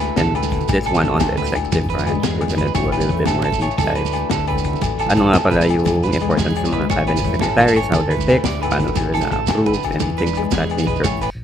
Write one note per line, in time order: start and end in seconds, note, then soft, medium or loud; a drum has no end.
0.00 0.67 D3 medium
0.00 1.02 A3 medium
0.00 0.87 E4 medium
0.00 0.51 F#4 medium
0.00 0.16 B4 medium
0.00 snare soft
0.00 closed hi-hat soft
0.00 low agogo medium
0.00 shekere soft
0.16 0.61 D2 medium
0.16 0.34 A4 medium
0.16 snare medium
0.16 closed hi-hat medium
0.16 muted conga medium
0.16 low conga medium
0.16 shekere medium
0.35 0.69 A2 medium
0.35 1.37 A4 medium
0.35 0.68 B4 medium
0.35 closed hi-hat soft
0.35 low conga soft
0.35 low agogo medium
0.43 high conga medium
0.43 shekere medium
0.52 0.68 F#4 medium
0.52 kick medium
0.52 closed hi-hat soft
0.61 low conga medium
0.61 shekere soft
0.68 0.99 A1 medium
0.68 1.72 D3 medium
0.68 1.03 F#4 medium
0.68 kick medium
0.68 closed hi-hat medium
0.68 muted conga medium
0.68 low agogo medium
0.68 shekere loud
0.85 1.90 E4 soft
0.85 1.03 A4 medium
0.85 closed hi-hat soft
0.85 low conga soft
0.85 low agogo medium
0.85 shekere soft
0.94 high conga medium
0.94 low conga medium
0.94 shekere medium
1.04 1.21 A1 medium
1.04 1.71 A3 medium
1.04 1.54 F#4 medium
1.04 1.37 A4 medium
1.04 kick medium
1.04 closed hi-hat soft
1.04 low conga soft
1.20 1.65 D2 medium
1.20 snare medium
1.20 closed hi-hat medium
1.20 muted conga loud
1.20 low agogo medium
1.20 shekere medium
1.37 1.72 A2 medium
1.37 1.73 A4 medium
1.37 1.54 B4 medium
1.37 closed hi-hat soft
1.37 low conga loud
1.37 shekere soft
1.46 high conga medium
1.46 low conga soft
1.46 shekere medium
1.55 1.71 F#4 medium
1.55 closed hi-hat medium
1.55 low agogo medium
1.55 shekere soft
1.65 shekere soft
1.72 2.16 E2 loud
1.72 3.79 E3 medium
1.72 2.07 G#4 medium
1.72 kick medium
1.72 closed hi-hat medium
1.72 muted conga medium
1.72 low conga soft
1.72 low agogo medium
1.72 shekere loud
1.82 low conga medium
1.90 2.75 D4 medium
1.90 2.23 B4 medium
1.90 closed hi-hat medium
1.98 high conga medium
1.98 shekere medium
2.07 2.74 G#3 medium
2.07 2.58 G#4 medium
2.07 closed hi-hat medium
2.07 low agogo medium
2.07 shekere soft
2.23 2.68 E2 loud
2.23 2.57 G#4 medium
2.23 snare loud
2.23 closed hi-hat medium
2.23 muted conga medium
2.23 low conga loud
2.23 shekere loud
2.40 2.74 B2 medium
2.40 2.74 B4 medium
2.40 closed hi-hat medium
2.40 low conga soft
2.40 low agogo medium
2.48 high conga medium
2.48 shekere medium
2.58 2.75 G#4 medium
2.58 2.75 B4 medium
2.58 kick medium
2.58 closed hi-hat medium
2.66 low conga medium
2.66 shekere soft
2.75 3.05 A1 loud
2.75 3.28 A2 medium
2.75 3.13 E4 medium
2.75 2.92 C#5 medium
2.75 kick medium
2.75 closed hi-hat medium
2.75 muted conga medium
2.75 low agogo medium
2.75 shekere loud
2.92 3.78 C#4 soft
2.92 3.26 B4 medium
2.92 closed hi-hat soft
2.92 low conga soft
2.92 low agogo medium
2.92 shekere soft
3.00 high conga medium
3.00 low conga medium
3.00 shekere medium
3.09 3.28 E2 loud
3.09 3.78 A3 medium
3.09 kick medium
3.09 closed hi-hat soft
3.09 low conga soft
3.13 3.80 E4 medium
3.25 3.71 A1 medium
3.25 3.45 A2 medium
3.25 3.44 A4 medium
3.25 snare medium
3.25 closed hi-hat medium
3.25 muted conga loud
3.25 low agogo medium
3.25 shekere medium
3.42 3.62 B2 medium
3.42 3.61 A4 medium
3.42 closed hi-hat soft
3.42 low conga loud
3.42 shekere soft
3.52 high conga medium
3.52 low conga soft
3.52 shekere medium
3.61 3.80 C#3 medium
3.61 3.78 C#5 medium
3.61 closed hi-hat medium
3.61 low agogo medium
3.61 shekere soft
3.71 shekere soft
3.78 4.23 D2 loud
3.78 4.82 D3 medium
3.78 3.88 E4 medium
3.78 3.95 A4 loud
3.78 kick loud
3.78 closed hi-hat medium
3.78 muted conga loud
3.78 low conga soft
3.78 low agogo medium
3.78 shekere loud
3.87 4.14 F#4 medium
3.87 low conga medium
3.95 5.00 E4 medium
3.95 4.29 B4 medium
3.95 closed hi-hat medium
4.05 high conga medium
4.05 shekere medium
4.12 5.16 A3 medium
4.12 4.65 F#4 medium
4.12 closed hi-hat soft
4.12 low agogo medium
4.12 shekere soft
4.30 4.74 D2 loud
4.30 4.48 A4 medium
4.30 snare medium
4.30 closed hi-hat medium
4.30 muted conga loud
4.30 low conga loud
4.30 shekere loud
4.47 4.83 A2 medium
4.47 5.52 A4 medium
4.47 4.81 B4 medium
4.47 closed hi-hat soft
4.47 low conga soft
4.47 low agogo medium
4.56 high conga medium
4.56 shekere medium
4.64 4.82 F#4 medium
4.64 kick medium
4.64 closed hi-hat medium
4.73 low conga medium
4.73 shekere soft
4.81 5.12 A1 medium
4.81 5.86 D3 medium
4.81 5.17 F#4 medium
4.81 kick medium
4.81 closed hi-hat medium
4.81 muted conga medium
4.81 low agogo medium
4.81 shekere loud
4.99 6.05 E4 medium
4.99 5.16 A4 medium
4.99 closed hi-hat medium
4.99 low conga soft
4.99 low agogo medium
4.99 shekere soft
5.06 high conga medium
5.06 low conga medium
5.06 shekere medium
5.16 5.36 A1 medium
5.16 5.85 A3 medium
5.16 5.69 F#4 medium
5.16 5.50 A4 medium
5.16 kick medium
5.16 closed hi-hat soft
5.16 low conga soft
5.33 5.79 D2 medium
5.33 snare medium
5.33 closed hi-hat medium
5.33 muted conga loud
5.33 low agogo medium
5.33 shekere loud
5.50 5.87 A4 medium
5.50 5.68 B4 medium
5.50 closed hi-hat soft
5.50 low conga loud
5.50 shekere soft
5.60 high conga medium
5.60 low conga soft
5.60 shekere medium
5.69 5.85 F#4 medium
5.69 closed hi-hat medium
5.69 low agogo medium
5.69 shekere soft
5.79 shekere soft
5.85 6.30 E2 loud
5.85 6.38 E3 medium
5.85 6.20 G#4 medium
5.85 kick medium
5.85 closed hi-hat medium
5.85 muted conga medium
5.85 low conga soft
5.85 low agogo medium
5.85 shekere medium
5.95 low conga medium
6.03 6.89 D4 medium
6.03 6.37 B4 medium
6.03 closed hi-hat soft
6.03 shekere soft
6.12 high conga medium
6.12 shekere medium
6.20 6.73 G#3 medium
6.20 6.88 G#4 medium
6.20 closed hi-hat soft
6.20 low agogo medium
6.30 shekere soft
6.37 6.83 E2 medium
6.37 6.55 E3 medium
6.37 6.71 G#4 medium
6.37 snare medium
6.37 closed hi-hat medium
6.37 muted conga medium
6.37 low conga medium
6.37 shekere loud
6.48 shekere soft
6.55 6.73 F#3 medium
6.55 closed hi-hat soft
6.55 low conga soft
6.55 low agogo medium
6.64 high conga medium
6.64 shekere medium
6.72 6.91 G#3 medium
6.72 6.89 B4 medium
6.72 kick medium
6.72 closed hi-hat soft
6.82 low conga medium
6.89 7.20 A1 loud
6.89 7.95 A2 medium
6.89 7.26 E4 medium
6.89 7.07 C#5 medium
6.89 kick medium
6.89 closed hi-hat medium
6.89 muted conga medium
6.89 low agogo medium
6.89 shekere loud
6.99 low conga soft
7.07 7.93 C#4 medium
7.07 7.40 B4 medium
7.07 closed hi-hat soft
7.07 low conga soft
7.07 low agogo medium
7.16 high conga medium
7.16 low conga medium
7.16 shekere medium
7.24 7.44 E2 medium
7.24 7.92 A3 medium
7.24 7.94 E4 medium
7.24 kick medium
7.24 closed hi-hat soft
7.24 low conga soft
7.32 low conga soft
7.32 shekere soft
7.39 7.86 A1 medium
7.39 7.57 A4 medium
7.39 snare medium
7.39 closed hi-hat medium
7.39 muted conga medium
7.39 low conga soft
7.39 low agogo medium
7.39 shekere loud
7.58 7.94 E3 medium
7.58 7.75 A4 medium
7.58 7.92 B4 medium
7.58 closed hi-hat medium
7.58 low conga loud
7.58 shekere soft
7.66 high conga medium
7.66 shekere medium
7.76 7.93 C#5 medium
7.76 closed hi-hat soft
7.76 low agogo medium
7.83 low conga soft
7.92 8.38 D2 loud
7.92 8.96 D3 medium
7.92 8.10 A4 medium
7.92 muted nylon-string guitar stroke medium
7.92 kick medium
7.92 closed hi-hat medium
7.92 muted conga loud
7.92 low conga soft
7.92 low agogo medium
7.92 shekere medium
8.01 low conga medium
8.10 9.16 E4 medium
8.10 8.43 B4 medium
8.10 closed hi-hat medium
8.18 high conga medium
8.18 shekere medium
8.29 9.30 A3 medium
8.29 8.81 F#4 medium
8.29 snare soft
8.29 closed hi-hat soft
8.29 low agogo medium
8.29 shekere soft
8.44 8.90 D2 loud
8.44 8.61 D5 medium
8.44 snare medium
8.44 closed hi-hat medium
8.44 muted conga medium
8.44 low conga medium
8.44 shekere loud
8.62 8.98 A2 medium
8.62 9.66 A4 medium
8.62 8.95 B4 medium
8.62 closed hi-hat medium
8.62 low conga soft
8.62 low agogo medium
8.71 high conga medium
8.71 shekere medium
8.80 8.97 F#4 medium
8.80 kick medium
8.80 closed hi-hat medium
8.87 low conga medium
8.87 shekere soft
8.96 9.27 A1 loud
8.96 10.01 D3 medium
8.96 9.31 F#4 medium
8.96 kick medium
8.96 closed hi-hat medium
8.96 muted conga loud
8.96 low agogo medium
8.96 shekere loud
9.13 10.19 E4 medium
9.13 9.31 A4 medium
9.13 closed hi-hat soft
9.13 low conga soft
9.13 low agogo medium
9.13 shekere soft
9.21 high conga medium
9.21 low conga medium
9.21 shekere medium
9.31 9.50 A1 medium
9.31 9.99 A3 medium
9.31 9.83 F#4 medium
9.31 9.65 A4 medium
9.31 kick medium
9.31 closed hi-hat soft
9.31 low conga soft
9.47 9.94 D2 medium
9.47 snare medium
9.47 closed hi-hat medium
9.47 muted conga medium
9.47 low agogo medium
9.47 shekere loud
9.66 10.01 A2 medium
9.66 10.02 A4 medium
9.66 9.83 B4 medium
9.66 closed hi-hat soft
9.66 low conga loud
9.74 high conga medium
9.74 low conga soft
9.74 shekere medium
9.82 9.99 F#4 medium
9.82 closed hi-hat medium
9.82 low agogo medium
9.82 shekere soft
9.92 shekere soft
10.00 10.45 E2 loud
10.00 11.30 E3 medium
10.00 10.36 G#4 medium
10.00 kick medium
10.00 closed hi-hat medium
10.00 muted conga medium
10.00 low conga soft
10.00 low agogo medium
10.00 shekere medium
10.10 low conga medium
10.18 11.03 D4 medium
10.18 10.51 B4 medium
10.18 closed hi-hat medium
10.27 high conga medium
10.27 shekere medium
10.34 11.04 G#3 medium
10.34 10.87 G#4 medium
10.34 closed hi-hat soft
10.34 low agogo medium
10.34 shekere soft
10.51 10.96 E2 medium
10.51 10.86 G#4 medium
10.51 snare medium
10.51 closed hi-hat medium
10.51 muted conga medium
10.51 low conga medium
10.51 shekere loud
10.70 11.03 B2 medium
10.70 11.04 B4 medium
10.70 closed hi-hat medium
10.70 low conga soft
10.70 low agogo medium
10.78 high conga medium
10.78 shekere medium
10.87 11.03 G#4 medium
10.87 11.03 B4 medium
10.87 kick medium
10.87 closed hi-hat medium
10.96 low conga medium
10.96 shekere soft
11.04 11.30 A1 loud
11.04 11.30 A2 medium
11.04 11.30 E4 medium
11.04 11.21 C#5 medium
11.04 kick medium
11.04 closed hi-hat medium
11.04 muted conga medium
11.04 low agogo medium
11.04 shekere loud
11.21 11.30 C#4 medium
11.21 11.30 B4 medium
11.21 closed hi-hat medium
11.21 low agogo medium
11.21 shekere soft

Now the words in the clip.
and this one on the executive branch we're gonna do a little bit more deep dive ano nga pala yung importance ng mga cabinet secretaries, how they're picked, paano sila na-approve, and things of that nature.